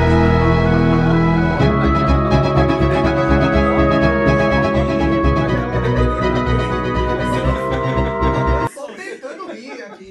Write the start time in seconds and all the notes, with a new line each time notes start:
Already playing: E1 E2 E3 G#3 B3 E4 G#4 A#4 E5 G#5 A#5
0.15 E5 G#5
0.39 C#6
0.65 F#5
1.12 E5 B5
1.37 F#5
1.42 C#3
1.46 C#4
1.51 E4
1.55 G#4 E5
1.59 C#2 C#3 G#3 E4 G#4 C#5 E5 G#5 C#6
1.83 C#2 C#3 E4 C#5 E5 E6
1.94 C#3 E4 E5 G#5
2.07 C#2 C#3 E4 F#4 D#5 E5 G#5
2.31 C#2 C#3 E4 E5 G#5
2.43 C#3 E4 E5 G#5
2.56 C#2 C#3 E4 C#5 E5 G#5 D#6
2.68 C#3 E4 E5 G#5
2.80 C#2 C#3 E4 C#5 E5
2.91 C#3 E4 E5 G#5
3.03 C#2 C#3 E4 E5 F#5 G#5
3.16 C#3 E4 C#5 E5
3.28 C#2 C#3 E4 G#4 E5 G#5
3.40 C#3 E4 E5 G#5
3.52 C#2 C#3 E4 E5 G#5
3.77 C#2 C#3 E4 C#5 D#5 E5
3.89 C#3 E4 E5 G#5
4.01 C#2 C#3 E4 A#4 C#5 E5 G#5 C#6
4.26 C#2 C#3 E4 G#4 E5 G#5
4.38 C#3 E4 E5 G#5
4.50 C#2 C#3 E4 F#4 E5 G#5
4.63 C#3 E4 E5 G#5
4.74 C#2 C#3 E4 C#5 E5
4.87 C#3 E4 E5 G#5
4.99 C#2 C#3 E4 C#5 E5 G#5 C#6
5.11 C#3 E4 C#5 E5
5.23 C#2 C#3 E4 G#4 E5 G#5
5.31 B2
5.35 C#3 D#4 E4 E5 G#5
5.39 F#4
5.44 B4 D#5
5.48 B1 B2 F#3 D#4 F#4 B4 B5 D#6
5.73 B1 B2 F#4 A#4 B4 F#5
5.84 B2 F#4 D#5 B5
5.96 B1 B2 F#4 G#4 D#5 B5
6.21 B1 B2 F#4 D#5 E5 B5
6.34 B2 F#4 D#5 B5
6.46 B1 B2 F#4 D#5 F#5 B5
6.57 B2 F#4 D#5 B5
6.71 B1 B2 F#4 B4 C#5 F#5
6.83 B2 F#4 D#5 B5
6.95 B1 B2 F#4 D#5 B5
7.07 B2 F#4 B4 F#5
7.19 B1 B2 F#4 D#5 B5
7.27 C3
7.32 B2 C4 F#4 D#5 B5
7.36 E4
7.40 A#4 A#5
7.44 C2 C3 G3 E4 G4 A#4 C5 E5 C6
7.69 C2 C3 E4 A#4 G5
7.81 C3 E4 C5 A#5
7.95 C2 C3 E4 C5 A#5
8.21 C2 C3 E4 C5 A#5
8.33 C3 E4 C5 A#5
8.46 C2 C3 E4 C5 A#5
8.60 C3 E4 C5 A#5